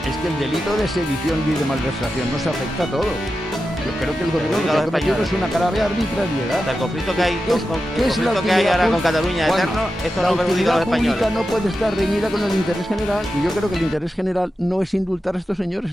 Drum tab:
CC |----------------|x---------------|----------------|----------------|
HH |o---o---o---o---|----o---o---o---|o---o---o---o---|o---o---o---o---|
SD |----oo------o---|----o-o-----o---|----o-------o---|----ooo-----o---|
BD |o-----o---o---o-|o-------o-o---o-|o-------o-o---o-|o-------o-o---o-|

CC |----------------|x---------------|----------------|
HH |o---o---o---o---|--o-o-o-o-o-o-o-|o-o-o-o-o-o-o-o-|
SD |----o-------o---|----o-------o---|---oo-------o---|
BD |o-----o---o---o-|o-------o-o---o-|o-------o-o---o-|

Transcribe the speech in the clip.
Es que el delito de sedición y de malversación nos afecta a todos. Yo creo que el gobierno lo que ha es una grave arbitrariedad. O sea, el conflicto que hay, con, Cataluña eterno, esto la no perjudica a los. La pública no puede estar reñida con el interés general y yo creo que el interés general no es indultar a estos señores.